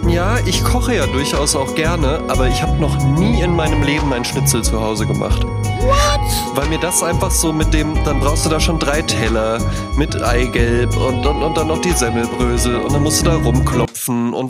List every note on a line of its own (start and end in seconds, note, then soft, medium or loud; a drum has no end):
0.00 0.17 G#1 loud
0.00 0.49 G#3 medium
0.00 0.49 B3 medium
0.00 0.49 F#4 medium
0.00 13.85 C#6 medium
0.00 kick loud
0.00 mid tom medium
0.00 cabasa soft
0.04 0.49 A#4 medium
0.21 0.48 G#1 medium
0.36 cabasa medium
0.52 1.05 G#1 medium
0.52 1.15 G#3 medium
0.52 1.15 B3 medium
0.52 1.15 F#4 medium
0.52 1.15 A#4 medium
0.52 mid tom medium
0.52 cabasa soft
0.69 kick loud
0.69 cabasa soft
1.02 1.17 D#2 medium
1.02 1.98 B4 loud
1.02 mid tom medium
1.02 cabasa medium
1.18 1.30 G#3 medium
1.18 1.30 B3 medium
1.18 1.30 F#4 medium
1.18 1.30 A#4 medium
1.18 cabasa soft
1.35 kick loud
1.35 clap medium
1.35 cabasa soft
1.52 mid tom medium
1.67 2.13 G#3 medium
1.67 2.13 B3 medium
1.67 2.14 F#4 medium
1.67 2.14 B4 medium
1.67 cabasa medium
1.84 1.99 B1 medium
1.84 cabasa soft
2.01 kick medium
2.01 mid tom medium
2.01 cabasa soft
2.17 2.63 G#3 medium
2.17 2.63 B3 medium
2.17 2.63 F#4 medium
2.17 2.63 C#5 medium
2.34 2.48 F#1 medium
2.34 3.33 F#4 medium
2.34 cabasa medium
2.50 mid tom medium
2.50 cabasa soft
2.66 2.81 C#2 medium
2.66 3.13 E3 medium
2.66 3.13 C#4 medium
2.66 3.13 D#4 medium
2.66 3.13 B4 medium
2.66 kick loud
2.66 cabasa soft
2.83 3.11 C#2 medium
3.00 mid tom medium
3.00 cabasa medium
3.15 3.68 C#2 medium
3.15 3.78 E3 medium
3.15 3.78 C#4 medium
3.15 3.79 D#4 medium
3.15 3.79 B4 medium
3.15 cabasa soft
3.32 3.67 G#4 loud
3.32 kick loud
3.32 cabasa soft
3.49 mid tom medium
3.66 3.80 G#1 medium
3.66 4.95 A#4 medium
3.66 cabasa medium
3.82 3.93 E3 medium
3.82 3.94 C#4 medium
3.82 3.94 D#4 medium
3.82 3.94 B4 medium
3.82 high bongo medium
3.82 cabasa soft
3.98 kick loud
3.98 clap medium
3.98 mid tom medium
3.98 cabasa soft
4.32 4.46 C#2 medium
4.32 cabasa medium
4.48 mid tom medium
4.48 cabasa soft
4.64 4.82 E3 medium
4.64 4.83 C#4 medium
4.64 4.83 D#4 medium
4.64 4.83 C#5 medium
4.64 kick loud
4.64 cabasa soft
4.97 5.12 C#2 medium
4.97 mid tom medium
4.97 cabasa medium
5.14 cabasa soft
5.29 5.45 G#1 medium
5.29 5.75 G#3 medium
5.29 5.76 B3 medium
5.29 5.76 F#4 medium
5.29 5.76 A#4 medium
5.29 kick loud
5.29 cabasa soft
5.47 5.75 G#1 medium
5.64 5.98 F#4 medium
5.64 mid tom medium
5.64 cabasa medium
5.79 6.31 G#1 medium
5.79 6.42 G#3 medium
5.79 6.42 B3 medium
5.79 6.43 F#4 medium
5.79 6.43 A#4 medium
5.79 cabasa soft
5.96 6.65 G#4 loud
5.96 kick loud
5.96 cabasa soft
6.13 mid tom medium
6.30 6.44 D#2 medium
6.30 cabasa medium
6.46 6.57 G#3 medium
6.46 6.57 B3 medium
6.46 6.58 F#4 medium
6.46 6.58 A#4 loud
6.46 cabasa soft
6.62 7.95 A#4 loud
6.62 kick medium
6.62 clap medium
6.62 mid tom medium
6.62 cabasa soft
6.95 7.41 G#3 medium
6.95 7.42 B3 medium
6.95 7.42 F#4 medium
6.95 7.42 A#4 medium
6.95 cabasa medium
7.12 7.26 B1 medium
7.12 mid tom medium
7.12 cabasa soft
7.28 kick medium
7.28 cabasa soft
7.45 7.91 G3 medium
7.45 7.91 D#4 medium
7.45 7.91 E4 medium
7.45 7.91 E5 medium
7.62 7.76 G1 medium
7.62 mid tom medium
7.62 cabasa medium
7.78 cabasa soft
7.94 8.09 G1 loud
7.94 8.40 G3 medium
7.94 8.40 D#4 medium
7.94 8.41 E4 medium
7.94 9.23 G4 medium
7.94 8.41 C#5 medium
7.94 kick loud
7.94 cabasa soft
8.11 8.39 G1 medium
8.11 mid tom medium
8.27 cabasa medium
8.43 8.95 G1 medium
8.43 9.06 G3 medium
8.43 9.06 D#4 medium
8.43 9.06 E4 medium
8.43 9.07 C#5 medium
8.43 cabasa soft
8.60 kick medium
8.60 mid tom medium
8.60 cabasa soft
8.93 9.08 D#2 medium
8.93 cabasa medium
9.10 9.21 G3 medium
9.10 9.21 D#4 medium
9.10 9.22 E4 medium
9.10 9.22 C#5 medium
9.10 mid tom medium
9.10 high bongo soft
9.10 cabasa soft
9.26 kick medium
9.26 clap medium
9.26 cabasa soft
9.58 9.73 G1 medium
9.58 10.05 G3 medium
9.58 10.05 D#4 medium
9.58 10.05 E4 medium
9.58 10.05 C#5 medium
9.58 mid tom medium
9.58 cabasa medium
9.76 cabasa soft
9.92 kick medium
9.92 cabasa soft
10.08 10.54 G3 medium
10.08 10.55 D#4 medium
10.08 10.55 E4 medium
10.08 10.55 E5 loud
10.08 mid tom medium
10.26 10.40 G1 medium
10.26 cabasa medium
10.42 cabasa soft
10.57 10.72 G#1 loud
10.57 11.03 G#3 medium
10.57 11.04 B3 medium
10.57 11.04 F#4 medium
10.57 11.04 A#4 medium
10.57 kick loud
10.57 mid tom medium
10.57 cabasa soft
10.76 11.03 G#1 medium
10.91 11.25 F#4 loud
10.91 cabasa medium
11.07 11.60 G#1 medium
11.07 11.70 G#3 medium
11.07 11.70 B3 medium
11.07 11.70 F#4 medium
11.07 11.70 A#4 loud
11.07 mid tom medium
11.07 cabasa soft
11.24 11.91 G#4 loud
11.24 kick loud
11.24 cabasa soft
11.58 11.72 D#2 medium
11.58 mid tom medium
11.58 cabasa medium
11.73 11.85 G#3 medium
11.73 11.85 B3 medium
11.73 11.85 F#4 medium
11.73 11.85 A#4 loud
11.73 cabasa soft
11.90 12.59 F#4 loud
11.90 kick medium
11.90 clap medium
11.90 cabasa soft
12.07 mid tom medium
12.23 12.69 G#3 medium
12.23 12.69 B3 medium
12.23 12.69 F#4 medium
12.23 12.70 A#4 medium
12.23 cabasa medium
12.40 12.54 B1 medium
12.40 cabasa soft
12.56 13.23 D#4 medium
12.56 kick medium
12.56 mid tom medium
12.56 cabasa soft
12.72 13.18 G#3 medium
12.72 13.18 B3 medium
12.72 13.18 F#4 medium
12.72 13.19 C#5 medium
12.89 13.03 F#1 medium
12.89 cabasa medium
13.06 mid tom medium
13.06 cabasa soft
13.22 13.36 C#2 loud
13.22 13.68 E3 medium
13.22 13.68 C#4 medium
13.22 13.68 D#4 medium
13.22 13.74 D#4 medium
13.22 13.68 B4 medium
13.22 kick loud
13.22 cabasa soft
13.39 13.66 C#2 medium
13.55 mid tom medium
13.55 cabasa medium
13.71 13.85 C#2 medium
13.71 13.85 E3 medium
13.71 13.85 C#4 medium
13.71 13.85 E4 medium
13.71 13.85 B4 loud
13.71 13.85 D#5 medium
13.71 cabasa soft